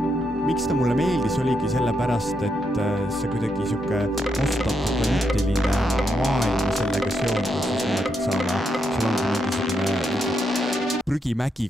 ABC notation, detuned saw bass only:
X:1
M:4/4
L:1/8
Q:1/4=174
K:Em
V:1 name="Detuned saw bass" clef=bass
z8 | z8 | z8 | E,,,3 G,,, B,,,2 z2 |
B,,,2 E,,,2 E,,,4 | E,,,3 G,,, B,,,2 z2 | B,,,2 E,,,2 E,,,3 E,, | E,,,3 G,,, B,,,2 z2 |]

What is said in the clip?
miks ta mulle meeldis, oligi sellepärast, et äh, see kuidagi sihuke postapokalüptiline maailm ja sellega seondus siis niimoodi, et sa ala, sul ongi mingisugune, mingi prügimägi